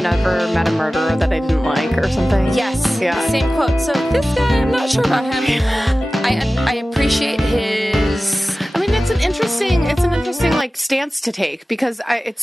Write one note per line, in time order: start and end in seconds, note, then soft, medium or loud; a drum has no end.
0.00 0.96 A3 loud
0.00 snare medium
0.11 0.31 A1 loud
0.11 0.37 C4 medium
0.11 0.37 G4 medium
0.11 0.37 B4 medium
0.11 0.38 E5 medium
0.11 kick loud
0.11 closed hi-hat medium
0.11 crash medium
0.40 open hi-hat medium
0.54 0.63 E2 medium
0.54 muted clean electric guitar stroke medium
0.54 closed hi-hat medium
0.66 0.77 A2 loud
0.66 snare loud
0.66 clap loud
0.66 closed hi-hat medium
0.93 1.08 C4 medium
0.93 1.21 C4 loud
0.93 1.08 G4 medium
0.93 1.08 B4 medium
0.93 1.09 G5 medium
0.93 muted fingered electric bass stroke soft
0.93 open hi-hat medium
1.09 1.18 A2 medium
1.09 muted clean electric guitar stroke soft
1.09 closed hi-hat medium
1.21 1.73 C4 medium
1.21 muted clean electric guitar stroke soft
1.21 kick medium
1.21 closed hi-hat medium
1.36 muted clean electric guitar stroke soft
1.49 kick loud
1.49 closed hi-hat medium
1.64 1.74 C4 medium
1.64 1.75 G4 medium
1.64 1.76 B4 medium
1.64 1.76 E5 medium
1.76 2.02 A#3 medium
1.76 1.97 C4 medium
1.76 1.97 G4 medium
1.76 1.97 B4 medium
1.76 1.97 E5 medium
1.76 snare loud
1.76 clap medium
1.76 closed hi-hat medium
1.91 2.00 E2 medium
2.03 2.14 F1 medium
2.03 2.79 C4 loud
2.03 muted clean electric guitar stroke soft
2.03 open hi-hat medium
2.18 2.27 G1 medium
2.18 2.29 C4 medium
2.18 2.30 G4 medium
2.18 2.30 B4 medium
2.18 2.30 E5 medium
2.31 2.50 A1 medium
2.31 muted clean electric guitar stroke soft
2.31 kick loud
2.31 closed hi-hat medium
2.45 2.57 C4 medium
2.45 2.57 G4 medium
2.45 2.58 B4 medium
2.45 2.58 E5 medium
2.58 muted clean electric guitar stroke soft
2.58 open hi-hat medium
2.72 2.82 A1 medium
2.72 muted clean electric guitar stroke soft
2.72 closed hi-hat medium
2.78 2.87 D4 medium
2.84 2.97 A2 loud
2.84 2.97 C4 medium
2.84 snare loud
2.84 clap loud
2.84 closed hi-hat medium
2.95 3.07 A#3 medium
3.01 muted clean electric guitar stroke soft
3.05 3.15 C4 medium
3.12 3.30 C4 medium
3.12 3.41 E4 loud
3.12 3.28 G4 medium
3.12 3.27 B4 medium
3.12 3.27 E5 loud
3.12 muted fingered electric bass stroke soft
3.12 open hi-hat medium
3.28 3.37 A2 loud
3.28 muted clean electric guitar stroke medium
3.28 closed hi-hat soft
3.40 3.58 C4 medium
3.40 3.92 E4 loud
3.40 3.55 G4 medium
3.40 3.55 B4 loud
3.40 3.54 E5 medium
3.40 kick medium
3.40 closed hi-hat medium
3.55 muted clean electric guitar stroke soft
3.67 3.82 C4 medium
3.67 3.82 G4 medium
3.67 3.82 B4 medium
3.67 3.81 E5 medium
3.67 kick loud
3.67 closed hi-hat medium
3.82 muted clean electric guitar stroke soft
3.94 4.12 C4 medium
3.94 4.24 E4 loud
3.94 4.13 G4 medium
3.94 4.13 B4 medium
3.94 4.13 E5 medium
3.94 snare loud
3.94 clap medium
3.94 closed hi-hat medium
4.11 4.19 D2 medium
4.22 4.34 B1 medium
4.22 4.37 D4 loud
4.22 muted clean electric guitar stroke soft
4.22 open hi-hat medium
4.37 4.47 C2 medium
4.37 4.48 C4 medium
4.37 4.43 D4 medium
4.37 4.48 G4 medium
4.37 4.49 B4 medium
4.37 4.49 E5 medium
4.49 4.70 D2 loud
4.49 4.90 C4 loud
4.49 4.75 D4 medium
4.49 4.75 G4 medium
4.49 4.75 C5 medium
4.49 4.76 E5 loud
4.49 kick loud
4.49 closed hi-hat medium
4.78 open hi-hat medium
4.92 5.02 C3 medium
4.92 4.99 A3 medium
4.92 muted clean electric guitar stroke soft
4.92 closed hi-hat medium
5.04 5.16 D3 loud
5.04 5.45 C4 loud
5.04 muted clean electric guitar stroke soft
5.04 snare loud
5.04 clap medium
5.04 closed hi-hat medium
5.31 5.46 D4 medium
5.31 5.46 G4 medium
5.31 5.46 C5 medium
5.31 5.46 G5 medium
5.31 muted fingered electric bass stroke soft
5.31 open hi-hat medium
5.46 5.57 D3 medium
5.46 5.61 A#3 medium
5.46 muted clean electric guitar stroke soft
5.46 closed hi-hat medium
5.59 5.88 A3 medium
5.59 muted clean electric guitar stroke soft
5.59 kick medium
5.59 closed hi-hat medium
5.74 muted clean electric guitar stroke soft
5.87 6.02 C4 medium
5.87 kick loud
5.87 closed hi-hat medium
6.01 6.12 D4 medium
6.01 6.12 G4 medium
6.01 6.13 C5 medium
6.01 6.14 E5 medium
6.13 6.43 G3 medium
6.13 6.31 D4 medium
6.13 6.32 G4 medium
6.13 6.32 C5 medium
6.13 6.32 E5 medium
6.13 snare loud
6.13 clap medium
6.13 closed hi-hat medium
6.30 6.38 A2 medium
6.41 6.57 B1 medium
6.41 6.58 A3 loud
6.41 muted clean electric guitar stroke soft
6.41 open hi-hat medium
6.56 6.66 C2 medium
6.56 6.70 C4 medium
6.56 6.69 D4 medium
6.56 6.69 G4 medium
6.56 6.68 C5 medium
6.56 6.68 E5 medium
6.69 6.95 A#3 medium
6.96 7.15 D2 medium
6.96 7.52 A3 medium
6.96 7.16 D4 medium
6.96 7.16 G4 medium
6.96 7.11 A4 loud
6.96 7.16 C5 loud
6.96 7.15 E5 loud
6.96 kick loud
6.96 snare loud
6.96 crash medium
7.39 7.57 D2 loud
7.39 7.57 D4 loud
7.39 7.57 G4 loud
7.39 7.52 A4 loud
7.39 7.58 C5 loud
7.39 7.58 E5 loud
7.39 kick loud
7.39 snare loud
7.50 7.77 G3 loud
7.78 8.56 G3 medium
7.93 8.12 D2 loud
7.93 8.11 D4 loud
7.93 8.12 G4 medium
7.93 8.07 A4 medium
7.93 8.12 C5 medium
7.93 8.12 E5 medium
7.93 kick loud
7.93 snare loud
7.93 crash medium
8.33 snare medium
8.49 snare medium
8.60 snare medium
8.76 snare medium
8.87 9.08 G1 loud
8.87 9.08 A#3 medium
8.87 9.13 B3 medium
8.87 9.13 F4 medium
8.87 9.14 A#4 medium
8.87 9.14 D5 medium
8.87 kick loud
8.87 closed hi-hat medium
8.87 crash medium
9.06 9.26 B3 medium
9.15 kick medium
9.15 closed hi-hat medium
9.24 9.45 D4 loud
9.30 muted clean electric guitar stroke soft
9.30 muted fingered electric bass stroke soft
9.30 closed hi-hat medium
9.42 9.63 A#3 loud
9.42 muted clean electric guitar stroke soft
9.42 snare loud
9.42 clap loud
9.42 closed hi-hat medium
9.61 9.80 B3 loud
9.69 9.90 A#1 medium
9.69 9.84 B3 medium
9.69 9.84 F4 medium
9.69 9.84 A#4 medium
9.69 9.84 E5 medium
9.69 kick loud
9.69 closed hi-hat medium
9.79 9.97 D4 loud
9.85 muted clean electric guitar stroke soft
9.85 closed hi-hat medium
9.97 10.17 G1 medium
9.97 10.17 F4 loud
9.97 muted clean electric guitar stroke soft
9.97 kick medium
9.97 closed hi-hat medium
10.12 10.36 B3 loud
10.12 10.21 B4 medium
10.12 muted clean electric guitar stroke soft
10.25 closed hi-hat medium
10.34 10.54 D4 loud
10.39 10.49 B1 medium
10.39 10.50 B3 medium
10.39 10.51 F4 medium
10.39 10.52 A#4 medium
10.39 10.48 A#4 medium
10.39 10.52 D5 medium
10.51 10.61 B3 medium
10.51 10.61 B3 loud
10.51 10.61 F4 medium
10.51 10.61 A#4 medium
10.51 10.61 D5 loud
10.51 10.61 D5 medium
10.51 snare loud
10.51 clap loud
10.51 closed hi-hat medium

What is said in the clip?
never met a murderer that I didn't like or something? Yes, Yeah. the same quote. So this guy, I'm not sure about him. I I appreciate his. I mean, it's an interesting, it's an interesting like stance to take because I, it's